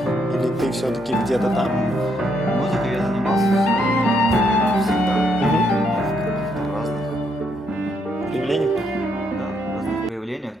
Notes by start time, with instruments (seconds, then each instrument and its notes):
0.05 grand piano A1 A2, cello C3, violin C5
0.33 grand piano F3 F4 D#5
0.59 grand piano A#1 A#2
0.86 grand piano A#3 F4 D5
1.12 grand piano C2 C3, cello A3, violin A5
1.38 cello G3, grand piano G3 D#4 D#5, violin G5
1.51 cello F3, violin F5
1.64 grand piano C2 C3, cello D#3, violin D#5
1.91 cello C3, grand piano G3 D#4 D#5, violin C5
2.19 grand piano B1 B2, cello D3, violin D5
2.47 grand piano G3 G4 F5
2.73 grand piano C2 C3
2.99 grand piano G3 G4 D#5
3.25 grand piano A#1 A#2, cello G3, violin G5
3.51 grand piano G3 G4 D5
3.65 cello A#3, violin A#5
3.78 grand piano A#1 A#2, cello C4, violin C6
4.05 grand piano G3 G4 D5, cello A#3, violin A#5
4.32 grand piano C2 C3, cello A3, violin A5
4.60 grand piano C4 G4 D#5
4.73 cello G3, violin G5
4.87 grand piano D2 D3, cello F#3, violin F#5
5.16 grand piano A3 D4 D5
5.42 grand piano A#1 A#2, cello A3, violin A5
5.69 cello G3, grand piano A#3 D4 D5, violin G5
5.84 cello F3, violin F5
5.97 grand piano C2 C3, cello D#3, violin D#5
6.27 grand piano A3 D#4 A4
6.55 grand piano D2 D3, cello D3, violin D5
6.84 grand piano A3 F#4 A4
7.12 grand piano D2 D3
7.40 grand piano A3 F#4 A4
7.67 grand piano G2, cello D4, violin D5
7.87 grand piano G3
8.05 cello D#4, grand piano G4 A#4
8.21 grand piano A#1, cello F4
8.41 grand piano D4
8.48 cello G4
8.58 grand piano F4 A#4
8.76 grand piano C2, cello F4
8.95 grand piano G2
9.04 cello D#4
9.13 grand piano C4
9.31 grand piano G2, cello C4, violin D#5
9.49 grand piano G4
9.59 violin F5
9.68 grand piano G2
9.86 grand piano C#2, cello E4, violin E5
10.04 grand piano A3